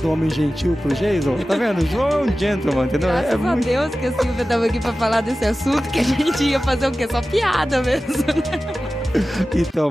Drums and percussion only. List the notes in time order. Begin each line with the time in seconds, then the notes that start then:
0.30 cross-stick, closed hi-hat
0.60 kick, closed hi-hat
0.90 cross-stick, closed hi-hat
1.22 closed hi-hat
1.51 cross-stick, closed hi-hat
1.81 kick, closed hi-hat
2.11 closed hi-hat
2.28 kick, cross-stick
2.40 closed hi-hat
2.71 cross-stick, closed hi-hat
3.02 kick, closed hi-hat
3.31 cross-stick, closed hi-hat
3.62 closed hi-hat
3.92 cross-stick, closed hi-hat
4.22 kick, closed hi-hat, shaker
4.39 shaker
4.52 closed hi-hat, shaker
4.69 kick, cross-stick, shaker
4.82 closed hi-hat, shaker
4.99 shaker
5.13 cross-stick, closed hi-hat, shaker
5.29 shaker
5.43 kick, closed hi-hat, shaker
5.59 shaker
5.72 cross-stick, closed hi-hat, shaker
5.89 shaker
6.04 closed hi-hat, shaker
6.19 shaker
6.34 cross-stick, closed hi-hat, shaker
6.49 shaker
6.63 kick, closed hi-hat, shaker
6.80 shaker
6.94 closed hi-hat, shaker
7.10 kick, cross-stick, shaker
7.23 closed hi-hat, shaker
7.40 shaker
7.53 cross-stick, closed hi-hat, shaker
7.70 shaker
7.84 kick, closed hi-hat, shaker
8.00 shaker
8.14 cross-stick, closed hi-hat, shaker
8.30 shaker
8.45 closed hi-hat, shaker
8.61 shaker
8.74 cross-stick, closed hi-hat, shaker
8.90 shaker
9.05 kick, closed hi-hat, shaker
9.21 shaker
9.34 closed hi-hat, shaker
9.52 kick, cross-stick, shaker
9.64 closed hi-hat, shaker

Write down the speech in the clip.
do homem gentil pro Jason? Tá vendo? João é um gentleman, entendeu? Graças é a muito... Deus que a Silvia tava aqui pra falar desse assunto, que a gente ia fazer o quê? Só piada mesmo, né? Então,